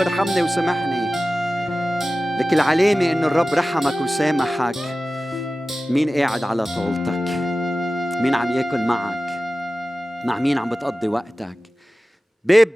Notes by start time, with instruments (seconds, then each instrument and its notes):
Already playing: steel-string acoustic guitar A#2 F3 C#4 F4 C#5, harmonica A5
0.27 steel-string acoustic guitar F4, harmonica G5, tambourine
0.81 steel-string acoustic guitar C#5
1.14 steel-string acoustic guitar F3, harmonica F5, tambourine
1.68 steel-string acoustic guitar F3, harmonica F5
2.01 steel-string acoustic guitar C#4, harmonica G5, tambourine
2.56 steel-string acoustic guitar F4, tambourine
2.92 steel-string acoustic guitar C3 F3 F4 G4, harmonica F5
3.47 steel-string acoustic guitar F3, tambourine
3.82 steel-string acoustic guitar G4, harmonica G5, tambourine
4.39 steel-string acoustic guitar G4, tambourine
4.46 harmonica F5
4.73 steel-string acoustic guitar C3 C5, harmonica E5, tambourine
5.32 steel-string acoustic guitar E4
5.69 steel-string acoustic guitar C5, tambourine
6.28 steel-string acoustic guitar C5, tambourine
6.65 steel-string acoustic guitar F2, harmonica F5, tambourine
6.76 steel-string acoustic guitar F3
6.86 steel-string acoustic guitar C4
6.96 steel-string acoustic guitar F4
7.07 steel-string acoustic guitar A4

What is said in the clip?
ارحمني وسامحني. لكن العلامة إنه الرب رحمك وسامحك. مين قاعد على طاولتك؟ مين عم ياكل معك؟ مع مين عم بتقضي وقتك؟ باب